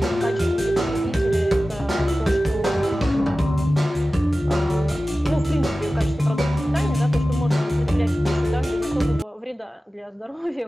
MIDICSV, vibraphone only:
0, 0, Header, 1, 2, 480
1, 0, Start_track
1, 0, Key_signature, -1, "minor"
1, 0, Tempo, 374532
1, 1940, Time_signature, 5, 2, 24, 8
1, 11818, End_track
2, 0, Start_track
2, 0, Title_t, "Vibraphone"
2, 0, Program_c, 0, 11
2, 20, Note_on_c, 0, 65, 78
2, 183, Note_off_c, 0, 65, 0
2, 263, Note_on_c, 0, 67, 74
2, 425, Note_off_c, 0, 67, 0
2, 503, Note_on_c, 0, 65, 83
2, 665, Note_off_c, 0, 65, 0
2, 744, Note_on_c, 0, 67, 72
2, 905, Note_off_c, 0, 67, 0
2, 979, Note_on_c, 0, 64, 88
2, 1305, Note_off_c, 0, 64, 0
2, 1456, Note_on_c, 0, 67, 74
2, 1620, Note_off_c, 0, 67, 0
2, 1695, Note_on_c, 0, 67, 69
2, 2022, Note_off_c, 0, 67, 0
2, 2419, Note_on_c, 0, 65, 74
2, 2582, Note_off_c, 0, 65, 0
2, 2660, Note_on_c, 0, 64, 72
2, 2822, Note_off_c, 0, 64, 0
2, 2899, Note_on_c, 0, 67, 82
2, 3062, Note_off_c, 0, 67, 0
2, 3139, Note_on_c, 0, 69, 69
2, 3302, Note_off_c, 0, 69, 0
2, 3387, Note_on_c, 0, 67, 80
2, 3547, Note_off_c, 0, 67, 0
2, 3630, Note_on_c, 0, 64, 71
2, 3788, Note_off_c, 0, 64, 0
2, 3863, Note_on_c, 0, 61, 71
2, 4187, Note_off_c, 0, 61, 0
2, 4345, Note_on_c, 0, 60, 77
2, 4668, Note_off_c, 0, 60, 0
2, 4819, Note_on_c, 0, 65, 67
2, 5144, Note_off_c, 0, 65, 0
2, 5302, Note_on_c, 0, 62, 69
2, 5463, Note_off_c, 0, 62, 0
2, 5544, Note_on_c, 0, 65, 64
2, 5705, Note_off_c, 0, 65, 0
2, 5786, Note_on_c, 0, 65, 75
2, 5946, Note_off_c, 0, 65, 0
2, 6022, Note_on_c, 0, 69, 64
2, 6184, Note_off_c, 0, 69, 0
2, 6267, Note_on_c, 0, 65, 65
2, 6427, Note_off_c, 0, 65, 0
2, 6506, Note_on_c, 0, 62, 62
2, 6666, Note_off_c, 0, 62, 0
2, 6743, Note_on_c, 0, 64, 80
2, 6904, Note_off_c, 0, 64, 0
2, 6981, Note_on_c, 0, 64, 61
2, 7306, Note_off_c, 0, 64, 0
2, 7456, Note_on_c, 0, 64, 66
2, 7783, Note_off_c, 0, 64, 0
2, 7940, Note_on_c, 0, 60, 66
2, 8103, Note_off_c, 0, 60, 0
2, 8183, Note_on_c, 0, 59, 80
2, 8345, Note_off_c, 0, 59, 0
2, 8424, Note_on_c, 0, 62, 66
2, 8586, Note_off_c, 0, 62, 0
2, 8665, Note_on_c, 0, 60, 69
2, 8989, Note_off_c, 0, 60, 0
2, 9144, Note_on_c, 0, 60, 77
2, 9468, Note_off_c, 0, 60, 0
2, 9625, Note_on_c, 0, 65, 68
2, 9949, Note_off_c, 0, 65, 0
2, 10112, Note_on_c, 0, 62, 76
2, 10270, Note_off_c, 0, 62, 0
2, 10345, Note_on_c, 0, 65, 62
2, 10506, Note_off_c, 0, 65, 0
2, 10589, Note_on_c, 0, 65, 79
2, 10749, Note_off_c, 0, 65, 0
2, 10827, Note_on_c, 0, 69, 69
2, 10987, Note_off_c, 0, 69, 0
2, 11062, Note_on_c, 0, 65, 71
2, 11224, Note_off_c, 0, 65, 0
2, 11307, Note_on_c, 0, 62, 66
2, 11467, Note_off_c, 0, 62, 0
2, 11548, Note_on_c, 0, 64, 81
2, 11708, Note_off_c, 0, 64, 0
2, 11818, End_track
0, 0, End_of_file